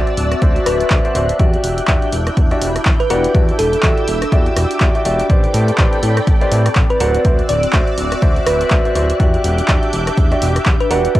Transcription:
Already playing: C4 F#4 C5 D5 E5 A5 E6 F#6
0.07 closed hi-hat
0.17 D1, open hi-hat
0.32 cross-stick, closed hi-hat
0.42 D2 F#4 C5 D5 E5, kick, closed hi-hat
0.56 closed hi-hat
0.66 D1 B4, cross-stick, open hi-hat
0.80 closed hi-hat
0.90 D2 F#4 C5 D5 E5, kick, clap, closed hi-hat
1.05 F#4 C5 D5 E5, closed hi-hat
1.15 D1 F#4 C5 D5 E5, open hi-hat
1.29 closed hi-hat
1.39 E2 D4 F#4 G4 D5 E5 D6 G6, kick, closed hi-hat
1.53 closed hi-hat
1.64 E1, open hi-hat
1.78 closed hi-hat
1.82 E4
1.88 E2 F#4 G4 D5 E5, kick, clap, closed hi-hat
2.02 closed hi-hat
2.12 E1, open hi-hat
2.27 cross-stick, closed hi-hat
2.37 E2, kick, closed hi-hat
2.51 F#4 G4 D5 E5, closed hi-hat
2.61 E1, open hi-hat
2.76 cross-stick, closed hi-hat
2.85 E2, kick, clap, closed hi-hat
3.00 B4, closed hi-hat
3.10 E1 F#4 G4 B4 D5 F#5, open hi-hat
3.24 closed hi-hat
3.34 E2 F#4 G4 D5 E5 E6, kick, closed hi-hat
3.49 closed hi-hat
3.59 E1 A4, open hi-hat
3.73 closed hi-hat
3.83 E2 F#4 G4 D5 E5, kick, clap, closed hi-hat
3.97 closed hi-hat
4.08 E1, open hi-hat
4.22 cross-stick, closed hi-hat
4.32 E2 F#4 G4 D5 E5, kick, closed hi-hat
4.46 closed hi-hat
4.56 E1, cross-stick, open hi-hat
4.71 closed hi-hat
4.80 E2 F#4 G4 D5 E5, kick, clap, closed hi-hat
4.95 F#4 G4 D5 E5, closed hi-hat
5.05 E1 F#4 G4 D5 E5, open hi-hat
5.19 closed hi-hat
5.30 A1 C4 G4 A4 B4 C5 D5 G5 B5, kick, closed hi-hat
5.44 D5, closed hi-hat
5.54 A2, open hi-hat
5.68 closed hi-hat
5.78 A1 G4 B4 C5 D5, kick, clap, closed hi-hat
5.93 closed hi-hat
6.03 A2, open hi-hat
6.17 cross-stick, closed hi-hat
6.27 A1, kick, closed hi-hat
6.41 G4 B4 C5 D5, closed hi-hat
6.52 A2, open hi-hat
6.66 cross-stick, closed hi-hat
6.75 A1, kick, clap, closed hi-hat
6.90 B4, closed hi-hat
7.00 D1 F#4 B4 C5 D5 F#5 D6 E6 F#6, open hi-hat
7.14 F#4, closed hi-hat
7.25 D2 F#4 C5 D5 E5, kick, closed hi-hat
7.39 closed hi-hat
7.49 D1 D5, open hi-hat
7.63 closed hi-hat
7.73 D2 F#4 C5 D5 E5, kick, clap, closed hi-hat
7.88 E5, closed hi-hat
7.98 D1, open hi-hat
8.12 cross-stick, closed hi-hat
8.22 D2 F#4 C5 D5 E5, kick, closed hi-hat
8.36 closed hi-hat
8.47 D1 B4, cross-stick, open hi-hat
8.61 closed hi-hat
8.70 D2 F#4 C5 D5 E5, kick, clap, closed hi-hat
8.85 F#4 C5 D5 E5, closed hi-hat
8.95 D1 F#4 C5 D5 E5, open hi-hat
9.10 closed hi-hat
9.20 E2 D4 F#4 G4 D5 E5 D6 G6, kick, closed hi-hat
9.34 closed hi-hat
9.44 E1, open hi-hat
9.58 closed hi-hat
9.65 E2 F#4 G4 D5 E5, kick, clap, closed hi-hat
9.83 closed hi-hat
9.93 E1, open hi-hat
10.07 cross-stick, closed hi-hat
10.17 E2, kick, closed hi-hat
10.32 F#4 G4 D5 E5, closed hi-hat
10.42 E1, open hi-hat
10.56 cross-stick, closed hi-hat
10.66 E2, kick, clap, closed hi-hat
10.80 B4, closed hi-hat
10.91 E1 F#4 G4 B4 D5 F#5, open hi-hat
11.05 closed hi-hat
11.15 E2 F#4 G4 D5 E5, kick, closed hi-hat

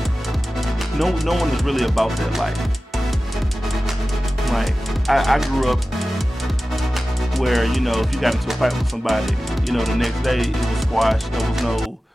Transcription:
0.05 A1 F#4 C#5, kick, closed hi-hat
0.24 A1 B3 E4 F#4 A4 E5, closed hi-hat
0.34 kick
0.44 closed hi-hat
0.63 A1 B3 E4 F#4 A4 E5, closed hi-hat
0.82 clap, closed hi-hat
1.01 closed hi-hat
1.21 closed hi-hat
1.30 A1 B3 E4 F#4 A4 E5
1.40 closed hi-hat
1.59 A1 C#5, kick, closed hi-hat
1.78 A1 B3 E4 F#4 A4 E5, closed hi-hat
1.88 kick
1.98 closed hi-hat
2.17 A1 B3 E4 F#4 A4 E5, closed hi-hat
2.36 clap, closed hi-hat
2.55 closed hi-hat
2.65 kick
2.75 closed hi-hat
2.94 A1 B3 E4 F#4 A4 E5, closed hi-hat
3.13 F#1 A3 F#4 C#5, kick, closed hi-hat
3.32 F#1 A3 E4 F#4 G#4 D#5, closed hi-hat
3.42 kick
3.51 closed hi-hat
3.70 F#1 A3 E4 F#4 G#4 D#5, closed hi-hat
3.90 clap, closed hi-hat
4.09 closed hi-hat
4.28 closed hi-hat
4.38 F#1 A3 E4 F#4 G#4 D#5
4.47 closed hi-hat
4.67 F#1 A3 E4 F#4 G#4 C#5, kick, closed hi-hat
4.86 F#1 A3 E4 F#4 G#4 D#5, closed hi-hat
4.96 kick
5.05 closed hi-hat
5.24 F#1 A3 E4 F#4 G#4 D#5, closed hi-hat
5.44 clap, closed hi-hat
5.63 closed hi-hat
5.73 kick
5.82 closed hi-hat
5.92 F#2 A3 E4 F#4 G#4 D#5
6.01 closed hi-hat
6.21 B1 B3 C#5, kick, closed hi-hat
6.40 B1 B3 D#4 F#4 A4 D#5, closed hi-hat
6.50 kick
6.59 closed hi-hat
6.78 B1 B3 D#4 F#4 A4 D#5, closed hi-hat
6.97 clap, closed hi-hat
7.17 closed hi-hat
7.36 closed hi-hat
7.46 B1 B3 D#4 F#4 A4 D#5
7.55 closed hi-hat
7.74 B1 B3, kick, closed hi-hat
7.94 B1 B3 D#4 F#4 A4 D#5, closed hi-hat
8.03 kick
8.13 closed hi-hat
8.32 B1 B3 D#4 F#4 A4 D#5, kick, closed hi-hat
8.51 clap, closed hi-hat
8.70 closed hi-hat
8.80 kick
8.90 closed hi-hat
9.09 B1 B3 D#4 F#4 A4 D#5, closed hi-hat
9.28 A1 B3 E4 F#4, kick, closed hi-hat
9.47 A1 B3 E4 F#4 A4 E5, closed hi-hat
9.57 kick
9.67 closed hi-hat
9.86 A1 B3 E4 F#4 A4 E5, closed hi-hat
10.05 clap, closed hi-hat
10.24 closed hi-hat
10.44 closed hi-hat
10.54 A1 B3 E4 F#4 A4 E5
10.63 closed hi-hat
10.82 A1 B3 E4 F#4 A4 C#5, kick, closed hi-hat
11.01 A1 B3 E4 F#4 A4 E5, closed hi-hat
11.11 kick
11.21 closed hi-hat
11.40 A1 B3 E4 F#4 A4 E5, closed hi-hat
11.59 clap, closed hi-hat
11.78 closed hi-hat

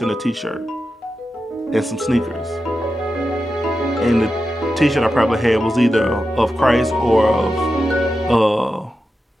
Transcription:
0.03 B4 D#6
0.36 D#5
0.52 D#4
0.68 B5
1.02 F#5
1.18 B4
1.34 A4 F#5
1.50 D#4
1.67 C#4 D#5
1.83 A4
2.00 E2 F#4 G#4 B4 E6
2.16 G#4 B4
2.32 G#4 E5
2.49 G#4
2.65 E4 G#4 B4 B5
2.82 G#4 C#5
2.99 G#4 F#5
3.15 C#4 G#4 B4
3.31 G#4 F#5
3.47 G#4
3.64 E4 G#4 E5 B5
3.80 C#4 G#4
3.96 G#4 B4 E6
4.13 G#4 B4
4.29 G#4 E5
4.46 G#4
4.62 E4 G#4 B4 B5
4.78 G#4 C#5
4.94 G#4 F#5
5.11 C#4 G#4 B4
5.28 G#4 F#5
5.44 G#4
5.60 E4 G#4 E5 B5
5.76 C#4 G#4
5.93 D#2 F#4 A#4 C#5 F#6
6.09 F#4 C#5
6.26 F#4 F#5
6.42 F#4
6.59 D#4 F#4 C#5 C#6
6.75 F#4 D#5
6.91 F#4 A#5
7.08 C#4 F#4 C#5
7.25 F#4 F#5 A#5
7.41 F#4 A#4
7.57 D#4 F#4 F#5 C#6
7.74 C#4 F#4 A#4
7.90 F#4 A#4 C#5 F#6
8.06 F#4 C#5
8.23 F#4 F#5

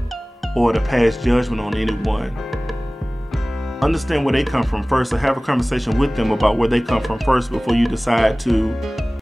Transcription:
Already playing: G#3 C#4 F4 C#5
0.11 F5
0.43 G1 F5
0.73 F1 D#3 G#3 F4, kick
0.78 C5
1.24 F1, kick
1.72 G1, cross-stick
1.89 cross-stick
2.05 F1, kick
2.36 D#3 G#3 F4 C5
2.53 F1, cross-stick
2.69 cross-stick
3.02 F1
3.31 C2 C3 G3 E4, kick
3.36 C5
3.82 C2, kick
4.30 A#1
4.47 cross-stick
4.63 C2, kick
5.11 C#2, kick, cross-stick
5.27 cross-stick
5.59 G1, kick
5.89 F1 D#3 G#3 F4, kick
5.94 C5
6.24 F3 C4 D#4 G#4
6.40 F1 F5, kick
6.88 G1 F3 C4 D#4 G#4 D#5, cross-stick
7.05 cross-stick
7.21 F1 D#5, kick
7.53 F3 C4 D#4 G#4
7.69 F1 F5, cross-stick
7.85 cross-stick
8.17 F1 F3 C4 D#4 G#4 F5
8.47 C#2 G#3 C#4 F4, kick
8.52 C#5
8.82 G#3 C#4 F4 G#4
8.98 C#2 D#5, kick

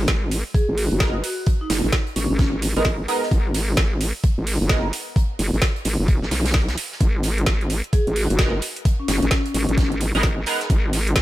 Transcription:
0.08 G#1, kick, snare, closed hi-hat
0.31 closed hi-hat, open hi-hat
0.54 G#4, kick, closed hi-hat
0.69 G#1
0.78 F#4, open hi-hat
0.91 F#1 F#4, closed hi-hat
1.00 G#3 B3 D#4 A#4, kick, snare, closed hi-hat
1.24 F#4, closed hi-hat, open hi-hat
1.46 kick, closed hi-hat
1.61 D#4
1.70 F#1 D#4, snare, closed hi-hat, open hi-hat
1.84 G#1, closed hi-hat
1.92 kick, snare, closed hi-hat
2.07 closed hi-hat
2.16 G#1 C#4, closed hi-hat, open hi-hat
2.30 G#1 C#4
2.39 kick, snare, closed hi-hat
2.62 closed hi-hat, open hi-hat
2.76 G#1 G#3 B3 D#4 A#4, open hi-hat
2.85 kick, snare, closed hi-hat
3.08 G#3 B3 D#4 A#4, closed hi-hat, open hi-hat
3.23 snare
3.31 G#1, kick, closed hi-hat
3.54 snare, closed hi-hat, open hi-hat
3.77 G#1, kick, snare, closed hi-hat
4.01 closed hi-hat, open hi-hat
4.24 kick, closed hi-hat
4.38 G#1
4.47 open hi-hat
4.61 F#1, closed hi-hat
4.69 G#3 B3 D#4 A#4, kick, snare, closed hi-hat
4.93 closed hi-hat, open hi-hat
5.16 kick, closed hi-hat
5.39 F#1, closed hi-hat, open hi-hat
5.53 G#1, closed hi-hat
5.62 kick, snare, closed hi-hat
5.76 closed hi-hat
5.85 G#1, closed hi-hat, open hi-hat
5.99 F#1
6.08 kick, closed hi-hat
6.22 G#1, snare
6.31 B1, snare, closed hi-hat, open hi-hat
6.46 snare, closed hi-hat, open hi-hat
6.54 kick, snare, closed hi-hat
6.68 snare, closed hi-hat
6.77 closed hi-hat, open hi-hat
6.92 snare
7.01 G#1, kick, closed hi-hat
7.23 snare, closed hi-hat, open hi-hat
7.38 closed hi-hat
7.46 G#1, kick, snare, closed hi-hat
7.61 closed hi-hat
7.70 closed hi-hat, open hi-hat
7.84 closed hi-hat
7.93 G#4, kick, closed hi-hat
8.07 G#1, closed hi-hat
8.16 F#4, open hi-hat
8.30 F#1 F#4, closed hi-hat
8.39 G#3 B3 D#4 A#4, kick, snare, closed hi-hat
8.62 closed hi-hat, open hi-hat
8.76 closed hi-hat
8.85 kick, closed hi-hat
8.99 C#4
9.08 F#1, snare, closed hi-hat, open hi-hat
9.22 G#1, closed hi-hat
9.31 kick, snare, closed hi-hat
9.46 closed hi-hat
9.54 G#1 C#4, closed hi-hat, open hi-hat
9.69 G#1, closed hi-hat
9.78 kick, snare, closed hi-hat
9.92 closed hi-hat
10.01 closed hi-hat, open hi-hat
10.15 G#1 G#3 B3 D#4 A#4, open hi-hat
10.23 kick, snare, closed hi-hat
10.46 G#3 B3 D#4 A#4, closed hi-hat, open hi-hat
10.61 snare, closed hi-hat
10.70 G#1, kick, closed hi-hat
10.93 snare, closed hi-hat, open hi-hat
11.07 closed hi-hat
11.16 G#1, kick, snare, closed hi-hat

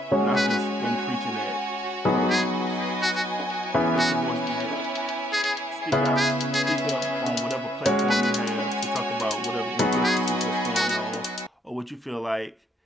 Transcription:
0.12 G#3 C#4 F#4 G#4 C#5 G#5, closed hi-hat
0.36 B4
0.49 B4, closed hi-hat
0.73 closed hi-hat
0.84 snare
1.08 closed hi-hat
1.22 closed hi-hat
1.57 closed hi-hat
1.70 closed hi-hat
2.05 F#3 B3 D#4 F#4 G#4 B4 D#5 G#5, closed hi-hat
2.18 closed hi-hat
2.29 G#4
2.43 closed hi-hat
2.53 closed hi-hat
2.67 closed hi-hat
2.91 closed hi-hat
3.02 F#4, closed hi-hat
3.15 F#4, closed hi-hat
3.39 snare, closed hi-hat
3.50 closed hi-hat, open hi-hat
3.63 closed hi-hat
3.74 E3 B3 C#4 E4 G#4 B4 C#5
3.99 F#4, closed hi-hat
4.12 closed hi-hat
4.36 closed hi-hat
4.47 closed hi-hat
4.60 closed hi-hat
4.71 snare
4.84 closed hi-hat
4.95 closed hi-hat
5.09 closed hi-hat
5.33 G#4, closed hi-hat
5.44 G#4, closed hi-hat
5.57 closed hi-hat
5.92 C#3 B3 C#4 E4 G#4 B4 E5, closed hi-hat
6.05 closed hi-hat
6.16 G#4
6.30 closed hi-hat
6.41 closed hi-hat
6.54 G#4, closed hi-hat
6.65 G#4
6.78 closed hi-hat
6.89 closed hi-hat
7.02 closed hi-hat
7.26 snare, closed hi-hat
7.37 closed hi-hat, open hi-hat
7.51 closed hi-hat
7.86 G#3 C#4 F#4 G#4 C#5 G#5, closed hi-hat
7.99 closed hi-hat
8.10 B4
8.23 B4, closed hi-hat
8.34 closed hi-hat
8.47 closed hi-hat
8.58 snare
8.72 closed hi-hat
8.83 closed hi-hat
8.96 closed hi-hat
9.20 closed hi-hat
9.31 closed hi-hat
9.44 closed hi-hat
9.79 F#3 B3 D#4 F#4 G#4 B4 D#5 G#5, closed hi-hat
9.93 closed hi-hat
10.04 G#4
10.17 closed hi-hat
10.28 closed hi-hat
10.41 closed hi-hat
10.65 closed hi-hat
10.76 F#4, closed hi-hat
10.89 F#4, closed hi-hat
11.13 snare, closed hi-hat
11.24 closed hi-hat, open hi-hat
11.38 closed hi-hat

